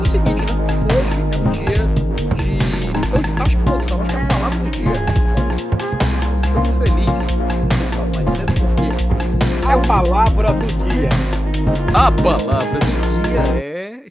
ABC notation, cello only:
X:1
M:4/4
L:1/16
Q:"Swing 16ths" 1/4=141
K:Abmix
V:1 name="Cello"
z16 | z16 | z6 D3 z2 E E A3- | A3 z3 A4 z6 |
z16 | z16 | z6 C3 z2 E E z F2- | F z4 z A3 F6 z |]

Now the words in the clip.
é o seguinte, né? Hoje é um dia de. Eu acho que pronto, Saulo. Acho que a palavra do dia é foco. Você foi muito feliz de ter citado mais cedo, porque. A é palavra do dia. A palavra do dia é.